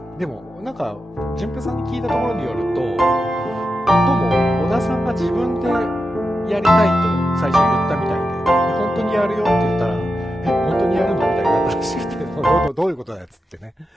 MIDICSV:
0, 0, Header, 1, 2, 480
1, 0, Start_track
1, 0, Tempo, 1038062
1, 535, Time_signature, 3, 2, 24, 8
1, 536, Tempo, 943396
1, 1016, Tempo, 884956
1, 2936, Tempo, 1005025
1, 3416, Tempo, 910470
1, 4376, Tempo, 996678
1, 6403, End_track
2, 0, Start_track
2, 0, Title_t, "Grand piano"
2, 0, Program_c, 0, 0
2, 0, Control_c, 0, 64, 127
2, 0, Note_on_c, 0, 33, 51
2, 0, Note_on_c, 0, 45, 55
2, 0, Note_on_c, 0, 52, 42
2, 0, Note_on_c, 0, 57, 41
2, 0, Note_on_c, 0, 62, 37
2, 0, Note_on_c, 0, 67, 40
2, 0, Note_on_c, 0, 81, 86
2, 51, Note_off_c, 0, 81, 0
2, 503, Note_off_c, 0, 45, 0
2, 507, Note_off_c, 0, 52, 0
2, 509, Note_off_c, 0, 57, 0
2, 510, Note_off_c, 0, 62, 0
2, 513, Note_off_c, 0, 33, 0
2, 513, Note_off_c, 0, 67, 0
2, 540, Note_on_c, 0, 38, 50
2, 545, Control_c, 0, 64, 0
2, 627, Control_c, 0, 64, 127
2, 786, Note_on_c, 0, 45, 37
2, 1007, Note_on_c, 0, 81, 72
2, 1013, Note_on_c, 0, 77, 53
2, 1015, Note_on_c, 0, 74, 56
2, 1017, Note_on_c, 0, 69, 51
2, 1019, Note_on_c, 0, 57, 36
2, 1165, Note_off_c, 0, 45, 0
2, 1253, Note_on_c, 0, 65, 38
2, 1407, Note_off_c, 0, 57, 0
2, 1480, Note_off_c, 0, 77, 0
2, 1481, Note_off_c, 0, 74, 0
2, 1482, Note_off_c, 0, 69, 0
2, 1492, Note_off_c, 0, 81, 0
2, 1496, Note_on_c, 0, 84, 89
2, 1500, Note_on_c, 0, 81, 69
2, 1502, Note_on_c, 0, 72, 58
2, 1504, Note_on_c, 0, 77, 62
2, 1505, Note_on_c, 0, 60, 46
2, 1646, Note_off_c, 0, 65, 0
2, 1749, Note_on_c, 0, 57, 43
2, 1891, Note_off_c, 0, 60, 0
2, 1962, Note_off_c, 0, 72, 0
2, 1962, Note_off_c, 0, 81, 0
2, 1963, Note_off_c, 0, 77, 0
2, 1965, Note_off_c, 0, 38, 0
2, 1976, Note_on_c, 0, 86, 88
2, 1981, Note_off_c, 0, 84, 0
2, 1981, Note_on_c, 0, 79, 79
2, 1983, Note_on_c, 0, 74, 71
2, 1983, Note_on_c, 0, 82, 79
2, 1986, Note_off_c, 0, 57, 0
2, 1986, Note_on_c, 0, 34, 58
2, 1993, Control_c, 0, 64, 0
2, 2091, Control_c, 0, 64, 127
2, 2201, Note_off_c, 0, 79, 0
2, 2201, Note_off_c, 0, 82, 0
2, 2202, Note_off_c, 0, 74, 0
2, 2213, Note_on_c, 0, 79, 81
2, 2214, Note_off_c, 0, 86, 0
2, 2216, Note_on_c, 0, 67, 59
2, 2217, Note_on_c, 0, 72, 62
2, 2221, Note_on_c, 0, 41, 40
2, 2221, Note_on_c, 0, 76, 61
2, 2455, Note_on_c, 0, 57, 42
2, 2595, Note_off_c, 0, 41, 0
2, 2696, Note_on_c, 0, 65, 44
2, 2836, Note_off_c, 0, 57, 0
2, 2940, Note_on_c, 0, 77, 41
2, 2942, Note_on_c, 0, 62, 52
2, 2956, Note_on_c, 0, 81, 42
2, 2970, Note_on_c, 0, 86, 38
2, 2986, Note_on_c, 0, 89, 41
2, 3077, Note_off_c, 0, 65, 0
2, 3178, Note_on_c, 0, 57, 46
2, 3324, Note_off_c, 0, 62, 0
2, 3395, Note_off_c, 0, 67, 0
2, 3395, Note_off_c, 0, 72, 0
2, 3396, Note_off_c, 0, 34, 0
2, 3397, Note_off_c, 0, 76, 0
2, 3398, Note_off_c, 0, 77, 0
2, 3406, Note_off_c, 0, 81, 0
2, 3412, Note_off_c, 0, 79, 0
2, 3413, Note_off_c, 0, 86, 0
2, 3418, Note_off_c, 0, 57, 0
2, 3418, Note_on_c, 0, 88, 112
2, 3422, Note_off_c, 0, 89, 0
2, 3424, Control_c, 0, 64, 0
2, 3425, Note_on_c, 0, 76, 92
2, 3425, Note_on_c, 0, 84, 84
2, 3426, Note_on_c, 0, 81, 92
2, 3428, Note_on_c, 0, 41, 66
2, 3514, Control_c, 0, 64, 127
2, 3666, Note_on_c, 0, 48, 39
2, 3873, Note_off_c, 0, 76, 0
2, 3873, Note_off_c, 0, 84, 0
2, 3874, Note_off_c, 0, 81, 0
2, 3886, Note_on_c, 0, 86, 101
2, 3890, Note_off_c, 0, 88, 0
2, 3891, Note_on_c, 0, 79, 70
2, 3891, Note_on_c, 0, 82, 66
2, 3892, Note_on_c, 0, 74, 67
2, 3893, Note_on_c, 0, 57, 45
2, 4034, Note_off_c, 0, 48, 0
2, 4132, Note_on_c, 0, 67, 47
2, 4276, Note_off_c, 0, 57, 0
2, 4355, Note_off_c, 0, 74, 0
2, 4355, Note_off_c, 0, 79, 0
2, 4355, Note_off_c, 0, 82, 0
2, 4372, Note_on_c, 0, 84, 92
2, 4373, Note_off_c, 0, 86, 0
2, 4378, Note_on_c, 0, 72, 68
2, 4378, Note_on_c, 0, 81, 66
2, 4379, Note_on_c, 0, 77, 72
2, 4380, Note_on_c, 0, 60, 46
2, 4519, Note_off_c, 0, 67, 0
2, 4612, Note_on_c, 0, 57, 43
2, 4762, Note_off_c, 0, 60, 0
2, 4840, Note_off_c, 0, 72, 0
2, 4841, Note_off_c, 0, 77, 0
2, 4841, Note_off_c, 0, 81, 0
2, 4845, Note_off_c, 0, 41, 0
2, 4850, Note_on_c, 0, 81, 83
2, 4855, Note_on_c, 0, 77, 56
2, 4856, Note_on_c, 0, 74, 65
2, 4857, Note_off_c, 0, 84, 0
2, 4858, Note_off_c, 0, 57, 0
2, 4858, Note_on_c, 0, 34, 52
2, 4858, Note_on_c, 0, 69, 62
2, 4868, Control_c, 0, 64, 0
2, 4947, Control_c, 0, 64, 127
2, 5105, Note_on_c, 0, 41, 34
2, 5325, Note_off_c, 0, 74, 0
2, 5325, Note_off_c, 0, 77, 0
2, 5327, Note_off_c, 0, 69, 0
2, 5338, Note_on_c, 0, 79, 64
2, 5341, Note_on_c, 0, 58, 31
2, 5341, Note_on_c, 0, 76, 47
2, 5342, Note_off_c, 0, 81, 0
2, 5342, Note_on_c, 0, 67, 49
2, 5343, Note_on_c, 0, 72, 50
2, 5455, Note_off_c, 0, 67, 0
2, 5455, Note_off_c, 0, 76, 0
2, 5456, Note_off_c, 0, 72, 0
2, 5458, Note_on_c, 0, 77, 51
2, 5461, Note_on_c, 0, 70, 47
2, 5462, Note_off_c, 0, 79, 0
2, 5464, Note_on_c, 0, 74, 46
2, 5465, Note_on_c, 0, 65, 39
2, 5491, Note_off_c, 0, 41, 0
2, 5574, Note_off_c, 0, 70, 0
2, 5575, Note_on_c, 0, 79, 58
2, 5576, Note_off_c, 0, 65, 0
2, 5576, Note_off_c, 0, 74, 0
2, 5581, Note_off_c, 0, 77, 0
2, 5581, Note_on_c, 0, 72, 50
2, 5582, Note_on_c, 0, 67, 44
2, 5582, Note_on_c, 0, 76, 46
2, 5584, Note_on_c, 0, 65, 31
2, 5693, Note_off_c, 0, 72, 0
2, 5693, Note_on_c, 0, 81, 64
2, 5694, Note_off_c, 0, 67, 0
2, 5694, Note_off_c, 0, 76, 0
2, 5699, Note_off_c, 0, 79, 0
2, 5700, Note_on_c, 0, 69, 48
2, 5700, Note_on_c, 0, 74, 51
2, 5701, Note_on_c, 0, 77, 52
2, 5725, Note_off_c, 0, 58, 0
2, 5810, Note_on_c, 0, 82, 75
2, 5811, Note_off_c, 0, 69, 0
2, 5811, Note_off_c, 0, 74, 0
2, 5812, Note_off_c, 0, 77, 0
2, 5815, Note_on_c, 0, 79, 57
2, 5816, Note_off_c, 0, 81, 0
2, 5816, Note_on_c, 0, 70, 51
2, 5816, Note_on_c, 0, 76, 56
2, 5819, Note_on_c, 0, 62, 38
2, 5962, Note_off_c, 0, 65, 0
2, 6058, Note_on_c, 0, 58, 36
2, 6200, Note_off_c, 0, 62, 0
2, 6275, Note_off_c, 0, 70, 0
2, 6275, Note_off_c, 0, 76, 0
2, 6275, Note_off_c, 0, 79, 0
2, 6278, Note_off_c, 0, 34, 0
2, 6287, Note_on_c, 0, 84, 87
2, 6291, Note_off_c, 0, 82, 0
2, 6292, Note_on_c, 0, 72, 64
2, 6293, Note_on_c, 0, 77, 65
2, 6295, Note_on_c, 0, 38, 53
2, 6295, Note_on_c, 0, 81, 69
2, 6297, Note_off_c, 0, 58, 0
2, 6306, Control_c, 0, 64, 0
2, 6403, Note_off_c, 0, 38, 0
2, 6403, Note_off_c, 0, 72, 0
2, 6403, Note_off_c, 0, 77, 0
2, 6403, Note_off_c, 0, 81, 0
2, 6403, Note_off_c, 0, 84, 0
2, 6403, End_track
0, 0, End_of_file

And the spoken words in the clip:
でも、なんか、淳平さんに聞いたところによると、どうも、小田さんが自分でやりたいと最初言ったみたいで、で、本当にやるよって言ったら、え、本当にやるのみたいになったらしくて、 どう、どう、どういうことだよつってね。